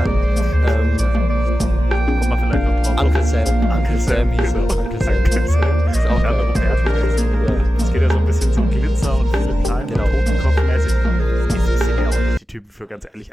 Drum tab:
SH |--x---x---x---x-|--x---x---x---x-|--x---x---x---x-|--x---x---x---x-|
SD |----r-------r---|----r-------r---|----r-------r---|----r-------r---|
T2 |--o----o--o-----|-------o--------|--o----o--o-----|--o----o--------|
BD |o---------o-----|o---------o-----|o---------o-----|o---------o-----|

SH |--x---x---x---x-|
SD |----r-------r---|
T2 |--o----o--o-----|
BD |o---------o-----|